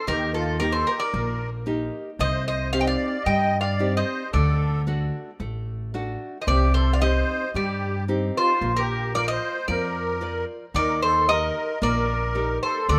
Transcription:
0.07 upright bass D#2, nylon-string guitar D#3, accordion G4, bouzouki A#4
0.34 accordion F4, bouzouki A4
0.60 nylon-string guitar A#3 D#4 G4, accordion G4, bouzouki A#4
0.72 accordion A4, bouzouki C5
0.87 accordion G4, bouzouki A#4
1.00 accordion A#4, bouzouki D5
1.14 upright bass A#1, nylon-string guitar A#3
1.66 nylon-string guitar A#3 D#4 G4
2.19 upright bass C2, nylon-string guitar C3, accordion C5, bouzouki D#5
2.46 accordion C5, bouzouki D#5
2.72 nylon-string guitar C4 D#4 G4, accordion C5, bouzouki F5
2.81 accordion D#5, bouzouki G5
2.86 accordion D5, bouzouki F5
3.23 upright bass G2, nylon-string guitar G3, accordion D#5, bouzouki G5
3.60 accordion D5, bouzouki F5
3.79 nylon-string guitar C4 D#4 G4
3.96 accordion C5, bouzouki D#5
4.32 upright bass D2, nylon-string guitar D3, accordion A4, bouzouki D5
4.87 nylon-string guitar A3 D4 F#4
5.40 upright bass A1, nylon-string guitar A3
5.94 nylon-string guitar A3 D4 F#4
6.42 accordion C5, bouzouki D#5
6.47 upright bass C2, nylon-string guitar C3, accordion G4, bouzouki D5
6.74 accordion A4, bouzouki C5
6.93 accordion D5, bouzouki F5
7.01 nylon-string guitar C4 D#4 G4, accordion C5, bouzouki D#5
7.54 upright bass G2, nylon-string guitar G3, accordion G4, bouzouki D5
8.08 nylon-string guitar C4 D#4 G4
8.36 accordion F4, bouzouki C5
8.61 upright bass A#1, nylon-string guitar A#3
8.77 accordion G4, bouzouki A#4
9.15 nylon-string guitar F4 A#4 F5, accordion A#4, bouzouki D5
9.28 accordion C5, bouzouki D#5
9.68 upright bass F2, nylon-string guitar F3, accordion A#4, bouzouki D5
10.21 nylon-string guitar F4 A#4 D5
10.74 upright bass D#2, nylon-string guitar D#3, accordion A#4, bouzouki D5
11.02 accordion A4, bouzouki C5
11.29 nylon-string guitar D#4 G4 A#4, accordion A#4, bouzouki D#5
11.82 upright bass A#1, nylon-string guitar A#3, accordion A#4, bouzouki D5
12.35 nylon-string guitar D#4 G4 A#4
12.63 accordion A4, bouzouki C5
12.89 upright bass D2, nylon-string guitar D3, accordion A4, bouzouki D5

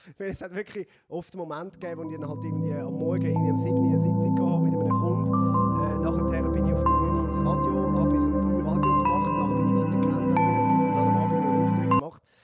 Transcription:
1.61 ambient pad A2 E3 G3 C4 B4
1.82 synth bell C6
2.05 synth bell B5
3.36 synth bell A5
4.91 synth bell C6
5.11 ambient pad D2 D3 E4 C5
5.33 synth bell D6
5.54 synth bell C6
6.86 ambient pad D4, synth bell C6
8.62 ambient pad A2 E3 C4 B4
8.83 synth bell C6
9.05 synth bell B5
10.37 synth bell A5
11.91 synth bell C6

